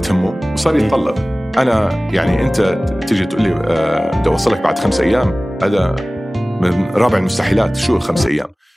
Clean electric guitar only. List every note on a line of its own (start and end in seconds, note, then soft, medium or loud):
0.00 2.67 F3 medium
0.00 1.15 A3 medium
0.05 0.78 C4 medium
0.42 0.61 D4 medium
0.61 1.90 E4 medium
0.79 1.53 C4 medium
1.16 2.35 A3 medium
1.53 1.72 A#3 medium
1.72 2.35 C4 soft
1.90 2.09 D4 medium
2.09 2.35 E4 medium
2.64 4.12 G3 medium
3.02 3.74 C#4 medium
3.39 6.34 F4 medium
3.76 4.49 C#4 medium
4.13 5.60 G3 medium
4.50 4.94 C#4 medium
4.87 5.23 C3 medium
5.24 8.20 C3 medium
5.61 7.08 A#3 medium
5.98 6.71 D4 medium
6.35 7.83 F4 medium
6.72 7.45 D4 medium
7.09 8.27 A#3 medium
7.46 8.27 D4 medium
7.83 8.20 F4 medium
8.20 8.27 F3 medium
8.20 8.27 G4 medium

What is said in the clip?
تهمه وصار يتطلب. أنا يعني أنت تيجي تقول لي أه بدي أوصلك بعد خمس أيام هذا من رابع المستحيلات شو الخمس أيام؟